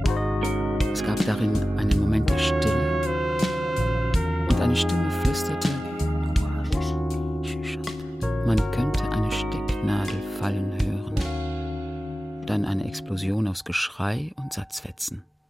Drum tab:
CC |------|------|------|------|
HH |xxxxxx|xxxxxx|xxxxxx|xxxxxx|
SD |---o--|---o--|---o--|---r--|
BD |o-o--o|o----o|o-o--o|o----o|

CC |------|x-----|
HH |xxxxxx|------|
SD |---r--|o-----|
BD |o-o--o|o-----|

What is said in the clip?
Es gab darin einen Moment der Stille und eine Stimme flüsterte, man könnte eine Stecknadel fallen hören. Dann eine Explosion aus Geschrei und Satzfetzen.